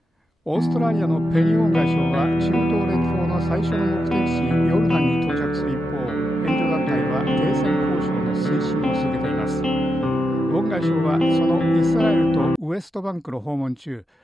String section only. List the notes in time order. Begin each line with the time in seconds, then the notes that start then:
0.56 E2 B2 G3
5.33 D2 C3 F#3
10.04 C2 G2 E3